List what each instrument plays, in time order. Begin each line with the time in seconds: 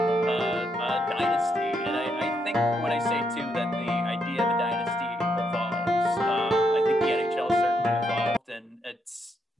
Already playing: kora F3 A#3 A#4 G5, steel-string acoustic guitar A4
0.08 kora D5
0.23 kora F4
0.39 kora F4, steel-string acoustic guitar G4
0.53 steel-string acoustic guitar F4, kora F4
0.74 kora A#4
0.89 kora C4
1.07 kora A4
1.20 kora C4, steel-string acoustic guitar F4
1.55 kora G4
1.73 kora F4
1.86 steel-string acoustic guitar D#4
2.06 kora D5
2.21 kora F4
2.35 steel-string acoustic guitar D4
2.54 kora A#2, steel-string acoustic guitar F4
2.72 kora G5
2.88 kora A#4
3.05 kora A#3
3.21 kora A#4
3.40 kora D#5
3.55 kora F3
3.72 kora D5
3.88 kora F3
4.21 kora C5
4.38 kora A#3 A#4
4.72 kora G5
4.87 kora A#3
5.20 kora F3
5.38 kora D5
5.53 kora F4
5.72 kora F4
5.87 kora F4, steel-string acoustic guitar F4
6.05 kora A#4
6.17 kora C4, steel-string acoustic guitar G4
6.37 kora A4
6.51 kora C4, steel-string acoustic guitar A4
6.85 kora G4
7.01 steel-string acoustic guitar F4, kora F4
7.50 steel-string acoustic guitar F4, kora F4
7.85 kora A#2
8.02 kora G5
8.09 kora F5
8.17 kora D#5
8.26 kora D5